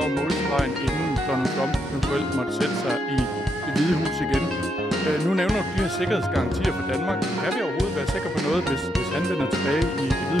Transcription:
Already playing: fm electric piano D#3 F#4 A#4, lead electric guitar C5
0.00 fm electric piano C#4 D#4 F#4 A#4, muted clean electric guitar stroke, closed hi-hat
0.17 fretless electric bass F2, clean electric guitar C#4 F#4 A#4, closed hi-hat
0.30 fretless electric bass D#2, lead electric guitar A#4, muted clean electric guitar stroke, snare, closed hi-hat
0.45 clean electric guitar C#4 F#4 A#4
0.58 fm electric piano C#4 D#4 F#4 A#4, kick, closed hi-hat
0.74 lead electric guitar A#4, muted clean electric guitar stroke
0.87 fretless electric bass D#2, clean electric guitar C#4 F#4 A#4, lead electric guitar G#4, kick, closed hi-hat
1.03 muted clean electric guitar stroke
1.16 lead electric guitar F#4, muted clean electric guitar stroke, kick, closed hi-hat
1.32 clean electric guitar C#4 F#4 A#4
1.45 fretless electric bass D#3, snare, closed hi-hat
1.61 muted clean electric guitar stroke
1.74 fretless electric bass D#2, clean electric guitar C#4 F#4 A#4, kick, closed hi-hat
1.90 fretless electric bass D#2, muted clean electric guitar stroke
2.02 fretless electric bass F2, clean electric guitar G#3 D#4 F4, fm electric piano C#4 D#4 F4 G#4, lead electric guitar F4, kick, closed hi-hat
2.19 muted clean electric guitar stroke
2.31 fm electric piano C#4 D#4 F4 G#4, muted clean electric guitar stroke, closed hi-hat
2.47 fretless electric bass G#2, clean electric guitar G#3 D#4 F4
2.61 fretless electric bass A#2, snare, closed hi-hat
2.76 clean electric guitar G#3 D#4 F4
2.89 fm electric piano C#4 D#4 F4 G#4, lead electric guitar G#4, muted clean electric guitar stroke, closed hi-hat
3.05 muted clean electric guitar stroke
3.18 fretless electric bass G#2, clean electric guitar G#3 D#4 F4, kick, closed hi-hat
3.34 muted clean electric guitar stroke
3.47 muted clean electric guitar stroke, kick, closed hi-hat
3.63 clean electric guitar G#3 D#4 F4
3.76 snare, closed hi-hat
3.92 fretless electric bass F2, muted clean electric guitar stroke
4.04 fretless electric bass C#2, clean electric guitar G#3 D#4 F4, lead electric guitar G#4, closed hi-hat
4.21 fretless electric bass D#2, muted clean electric guitar stroke
4.33 fretless electric bass F2, clean electric guitar G#3 D#4 F4, fm electric piano C#4 D#4 F4 G#4, lead electric guitar C#5, kick, closed hi-hat
4.49 lead electric guitar C5, muted clean electric guitar stroke
4.62 fm electric piano C#4 D#4 F4 G#4, muted clean electric guitar stroke, closed hi-hat
4.78 fretless electric bass G#2, clean electric guitar G#3 D#4 F4
4.91 fretless electric bass F2, lead electric guitar A#4, muted clean electric guitar stroke, snare, closed hi-hat
5.07 clean electric guitar G#3 D#4 F4
5.20 fm electric piano C#4 D#4 F4 G#4, muted clean electric guitar stroke, closed hi-hat
5.36 lead electric guitar A#4, muted clean electric guitar stroke
5.48 fretless electric bass F2, clean electric guitar G#3 D#4 F4, lead electric guitar G#4, kick, closed hi-hat
5.65 muted clean electric guitar stroke
5.77 lead electric guitar F4, muted clean electric guitar stroke, kick, closed hi-hat
5.93 clean electric guitar G#3 D#4 F4
6.07 fretless electric bass F3, muted clean electric guitar stroke, high tom
6.22 clean electric guitar G#3 D#4 F4, mid tom
6.35 fretless electric bass F#2, fm electric piano C#4 F4 F#4 A#4, clean electric guitar C#4 F4 A#4, mid tom
6.52 fretless electric bass F2, muted clean electric guitar stroke, floor tom
6.64 fretless electric bass F#2, clean electric guitar C#4 F4 A#4, lead electric guitar F#4, kick, closed hi-hat
6.80 muted clean electric guitar stroke
6.93 fm electric piano C#4 F#4 A#4 F5, muted clean electric guitar stroke, closed hi-hat
7.09 fretless electric bass G#2, clean electric guitar C#4 F4 A#4
7.22 fretless electric bass A#2, muted clean electric guitar stroke, snare, closed hi-hat
7.38 clean electric guitar C#4 F4 A#4
7.51 fm electric piano C#4 F4 F#4 A#4, lead electric guitar A#4, muted clean electric guitar stroke, closed hi-hat
7.67 muted clean electric guitar stroke
7.80 fretless electric bass F#2, kick, closed hi-hat
7.96 muted clean electric guitar stroke
8.08 clean electric guitar C#4 F4 A#4, kick, closed hi-hat
8.24 muted clean electric guitar stroke
8.37 snare, closed hi-hat
8.53 fretless electric bass F2, muted clean electric guitar stroke
8.66 fretless electric bass D#2, clean electric guitar C#4 F4 A#4, lead electric guitar A#4, closed hi-hat
8.82 fretless electric bass F2, muted clean electric guitar stroke
8.95 fretless electric bass F#2, fm electric piano C#4 F4 F#4 A#4, clean electric guitar C#4 F4 A#4, lead electric guitar C#5, kick, closed hi-hat
9.11 lead electric guitar C5, muted clean electric guitar stroke
9.24 fm electric piano C#4 F4 F#4 A#4, muted clean electric guitar stroke, closed hi-hat
9.39 fretless electric bass G#2, clean electric guitar C#4 F4 A#4
9.53 fretless electric bass F#2, lead electric guitar A#4, snare, closed hi-hat
9.68 clean electric guitar C#4 F4 A#4
9.81 fm electric piano C#4 F#4 A#4 F5, muted clean electric guitar stroke, kick, closed hi-hat
9.97 lead electric guitar A#4, muted clean electric guitar stroke, closed hi-hat
10.10 fretless electric bass F#2, clean electric guitar C#4 F4 A#4, lead electric guitar G#4, kick, closed hi-hat
10.26 muted clean electric guitar stroke

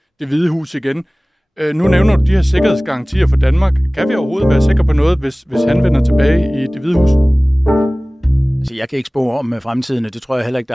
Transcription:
1.83 upright bass C2, grand piano A3 D4 G4 C5
2.56 grand piano A3 D4 G4 D5
3.12 upright bass C2
3.97 grand piano A3 D4 G4 C5
4.40 upright bass C2, grand piano A3 D4 G4 C5
5.53 grand piano A#3 E4 A4 D5
5.67 upright bass C2
6.09 grand piano A3 D4 G4 D5
6.94 upright bass C2, grand piano A3 D4 G4 C5
7.66 grand piano A3 D4 G4 A4
8.23 upright bass C2

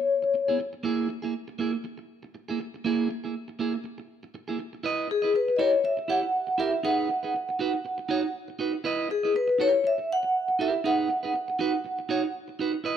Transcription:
Already playing: vibraphone C#5
0.22 muted clean electric guitar stroke
0.34 muted clean electric guitar stroke
0.48 clean electric guitar B3 E4 G#4
0.59 muted clean electric guitar stroke
0.73 muted clean electric guitar stroke
0.83 clean electric guitar A#3 E4 G#4
1.09 muted clean electric guitar stroke
1.22 clean electric guitar A#3 E4 G#4
1.48 muted clean electric guitar stroke
1.59 clean electric guitar A#3 E4 G#4
1.73 muted clean electric guitar stroke
1.84 muted clean electric guitar stroke
1.98 muted clean electric guitar stroke
2.23 muted clean electric guitar stroke
2.35 muted clean electric guitar stroke
2.48 clean electric guitar A#3 E4 G#4
2.60 muted clean electric guitar stroke
2.74 muted clean electric guitar stroke
2.85 clean electric guitar A#3 E4 G#4
3.09 muted clean electric guitar stroke
3.24 clean electric guitar A#3 E4 G#4
3.48 muted clean electric guitar stroke
3.59 clean electric guitar A#3 E4 G#4
3.74 muted clean electric guitar stroke
3.84 muted clean electric guitar stroke
3.98 muted clean electric guitar stroke
4.23 muted clean electric guitar stroke
4.34 muted clean electric guitar stroke
4.48 clean electric guitar A#3 E4 G#4
4.59 muted clean electric guitar stroke
4.73 muted clean electric guitar stroke
4.83 clean electric guitar E4 B4 D#5
5.09 vibraphone G#4, muted clean electric guitar stroke
5.22 clean electric guitar E4 B4 D#5
5.34 vibraphone B4, muted clean electric guitar stroke
5.48 muted clean electric guitar stroke
5.57 clean electric guitar E4 G4, vibraphone C#5 D#5
5.61 clean electric guitar A#4
5.73 muted clean electric guitar stroke
5.84 vibraphone E5, muted clean electric guitar stroke
5.97 muted clean electric guitar stroke
6.08 clean electric guitar E4 G4 C#5, vibraphone F#5
6.22 muted clean electric guitar stroke
6.47 muted clean electric guitar stroke
6.58 clean electric guitar E4 G4 A#4, vibraphone E5
6.73 muted clean electric guitar stroke
6.83 clean electric guitar D#4 G#4 B4, vibraphone F#5
7.09 muted clean electric guitar stroke
7.23 clean electric guitar D#4 G#4 B4
7.35 muted clean electric guitar stroke
7.49 muted clean electric guitar stroke
7.59 clean electric guitar D#4 F#4 B4
7.73 muted clean electric guitar stroke
7.85 muted clean electric guitar stroke
7.98 muted clean electric guitar stroke
8.09 clean electric guitar D#4 F#4 C#5
8.23 muted clean electric guitar stroke
8.48 muted clean electric guitar stroke
8.59 clean electric guitar D#4 F#4 B4
8.73 muted clean electric guitar stroke
8.84 clean electric guitar E4 B4 D#5
9.09 vibraphone G#4, muted clean electric guitar stroke
9.23 clean electric guitar E4 B4 D#5
9.35 vibraphone B4, muted clean electric guitar stroke
9.48 muted clean electric guitar stroke
9.58 clean electric guitar E4 G4 A#4, vibraphone C#5
9.73 muted clean electric guitar stroke
9.84 vibraphone E5, muted clean electric guitar stroke
9.98 muted clean electric guitar stroke
10.13 vibraphone F#5
10.23 muted clean electric guitar stroke
10.48 muted clean electric guitar stroke
10.59 clean electric guitar E4 G4 A#4, vibraphone E5
10.74 muted clean electric guitar stroke
10.84 clean electric guitar D#4 G#4 B4, vibraphone F#5
11.10 muted clean electric guitar stroke
11.23 clean electric guitar D#4 G#4 B4
11.34 muted clean electric guitar stroke
11.48 muted clean electric guitar stroke
11.59 clean electric guitar D#4 F#4 B4
11.74 muted clean electric guitar stroke
11.85 muted clean electric guitar stroke
11.99 muted clean electric guitar stroke
12.09 clean electric guitar D#4 F#4 C#5
12.24 muted clean electric guitar stroke
12.48 muted clean electric guitar stroke
12.59 clean electric guitar D#4 F#4 B4
12.73 muted clean electric guitar stroke
12.84 clean electric guitar E4 B4 D#5

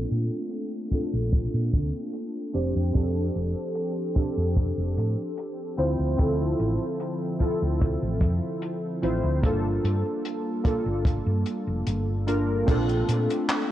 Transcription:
Already playing: ambient pad A3 A#3 D4, synth keys C4 D4 F4 A4
0.11 fretless electric bass A#2, closed hi-hat
0.51 closed hi-hat
0.91 synth keys C4 D4 F4 A4, kick, closed hi-hat
1.13 fretless electric bass A#1
1.32 kick, closed hi-hat
1.54 fretless electric bass A#2
1.73 fretless electric bass D2, kick, closed hi-hat
2.13 closed hi-hat
2.53 fretless electric bass F1, ambient pad F3 G4 A4, synth keys C4 D4 G4 C5, closed hi-hat
2.75 fretless electric bass F2
2.93 fretless electric bass F2, synth keys C4 D4 G4 A4, kick, closed hi-hat
3.35 fretless electric bass F1, closed hi-hat
3.75 closed hi-hat
4.15 synth keys C4 D4 G4 A4, kick, closed hi-hat
4.37 fretless electric bass F2
4.57 kick, closed hi-hat
4.78 fretless electric bass F1
4.97 fretless electric bass A2, closed hi-hat
5.38 closed hi-hat
5.77 fretless electric bass D2, ambient pad D3 F3 C4 E5, synth keys C4 E4 F4 C5, closed hi-hat
5.99 fretless electric bass D2
6.17 fretless electric bass D2, synth keys C4 E4 F4 A4, kick, closed hi-hat
6.60 fretless electric bass A1, closed hi-hat
7.00 closed hi-hat
7.39 synth keys C4 E4 F4 A4, kick, closed hi-hat
7.62 fretless electric bass D2
7.81 kick, closed hi-hat
8.02 fretless electric bass A1
8.21 fretless electric bass F2, kick, closed hi-hat
8.62 closed hi-hat
9.02 fretless electric bass A1, synth keys C4 E4 F4 C5, closed hi-hat
9.24 fretless electric bass D2
9.42 fretless electric bass G1, ambient pad G3 A#3 F4 A5, synth keys A#3 D4 F4 A4, kick, closed hi-hat
9.84 fretless electric bass G2, closed hi-hat
10.25 closed hi-hat
10.64 synth keys A#3 D4 F4 A4, kick, closed hi-hat
10.86 fretless electric bass G1
11.05 kick, closed hi-hat
11.26 fretless electric bass G2
11.46 closed hi-hat
11.67 fretless electric bass F1
11.87 fretless electric bass G1, closed hi-hat
12.27 synth keys A#3 D4 F4 A#4, closed hi-hat
12.66 fretless electric bass A#1, ambient pad A3 A#3 D4, synth keys C4 D4 F4 A4, kick, closed hi-hat, crash, cabasa
12.89 closed hi-hat
13.08 fretless electric bass A#2, closed hi-hat, cabasa
13.30 closed hi-hat, cabasa
13.49 clap, closed hi-hat, cabasa

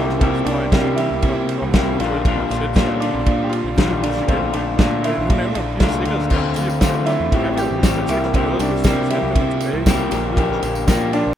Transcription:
Already playing: picked electric bass C2, clean electric guitar C3 G3 A#3 E4 G4, overdriven electric guitar G3, upright piano E4
0.09 snare
0.19 clean electric guitar C3 G3 A#3 E4 G4, upright piano C4, kick, ride
0.45 picked electric bass C2, upright piano D4, clean electric guitar E4 G4, ride
0.49 clean electric guitar A#3
0.71 picked electric bass C3, clean electric guitar G3 A#3 E4 G4, kick, snare, ride
0.96 clean electric guitar A#3 E4 G4, upright piano E4, ride
1.11 picked electric bass C2
1.22 picked electric bass C3, overdriven electric guitar E4, kick, ride
1.49 overdriven electric guitar G3, ride
1.62 picked electric bass C2
1.73 clean electric guitar C3 G3 A#3 E4 G4, kick, snare, ride
1.99 picked electric bass A#1, clean electric guitar A#2 D3 G3 D4 F4, ride
2.25 clean electric guitar A#2 D3 G3 D4 F4, kick, ride
2.50 picked electric bass A#1, clean electric guitar G3 D4 F4, ride
2.75 picked electric bass A#2, clean electric guitar D3 G3 D4 F4, kick, snare, ride
3.00 clean electric guitar G3 D4 F4, upright piano D4, ride
3.14 picked electric bass A#1
3.26 picked electric bass A#2, overdriven electric guitar D4, kick, ride
3.44 upright piano G4
3.49 overdriven electric guitar D3, upright piano F4, ride
3.64 picked electric bass A#1
3.77 clean electric guitar A#2 D3 G3 D4 F4, kick, snare, ride
4.02 clean electric guitar G3 D4 F4, upright piano D4, ride
4.16 snare
4.27 picked electric bass A#1, clean electric guitar A#2 D3 A3 D4 F4, upright piano C4, kick, ride
4.53 picked electric bass A#1, clean electric guitar A3 D4 F4, upright piano D4, ride
4.77 picked electric bass A#2, clean electric guitar D3 A3 D4 F4, upright piano D4, kick, snare, ride
5.04 clean electric guitar A3 D4 F4, upright piano E4, ride
5.18 picked electric bass A#1
5.30 picked electric bass A#2, overdriven electric guitar D4, kick, ride
5.55 picked electric bass A#1, overdriven electric guitar D3, ride
5.80 picked electric bass C2, clean electric guitar A#2 D3 A3 D4 F4, kick, snare, ride
6.05 picked electric bass D2, clean electric guitar A3 D4 F4, ride
6.19 snare
6.30 picked electric bass D2, clean electric guitar D3 A3 C4 F4, kick, crash, tambourine
6.56 picked electric bass D2, clean electric guitar A3 C4 F4, ride, tambourine
6.70 tambourine
6.80 clean electric guitar D3 A3 C4 F4, picked electric bass D3, kick, snare, ride, tambourine
6.96 tambourine
7.06 clean electric guitar A3 C4 F4, upright piano E4, ride, tambourine
7.20 picked electric bass E2
7.32 picked electric bass A1, clean electric guitar A2 E3 G3 C4 G4, kick, ride
7.57 overdriven electric guitar E3, upright piano G4, ride, tambourine
7.71 picked electric bass A1
7.83 clean electric guitar A2 E3 G3 C4 G4, kick, snare, ride, tambourine
8.08 picked electric bass C2, clean electric guitar C3 G3 A#3 E4 G4, upright piano E4, ride, tambourine
8.23 snare
8.33 clean electric guitar C3 G3 A#3 E4 G4, upright piano C4, kick, ride, tambourine
8.59 picked electric bass C2, clean electric guitar A#3 E4 G4, upright piano D4, ride, tambourine
8.84 picked electric bass C3, clean electric guitar G3 A#3 E4 G4, kick, snare, ride, tambourine
9.10 clean electric guitar A#3 E4 G4, upright piano E4, ride
9.23 picked electric bass C2
9.35 picked electric bass C3, overdriven electric guitar E4, kick, ride
9.60 overdriven electric guitar G3, ride, tambourine
9.74 picked electric bass C2
9.86 clean electric guitar C3 G3 A#3 E4 G4, kick, snare, ride, tambourine
10.11 picked electric bass A#1, clean electric guitar A#2 D3 F3 A#3 D4 G4, ride, tambourine
10.36 clean electric guitar A#2 D3 F3 A#3 D4 G4, kick, ride, tambourine
10.63 picked electric bass A#1, clean electric guitar F3 A#3 D4 G4, ride, tambourine
10.75 tambourine
10.87 picked electric bass A#2, clean electric guitar F3 A#3 D4 G4, overdriven electric guitar G3, kick, snare, ride, tambourine
11.01 tambourine
11.13 clean electric guitar F3 A#3 D4 G4, upright piano D4, overdriven electric guitar F4, ride, tambourine
11.27 picked electric bass A#1

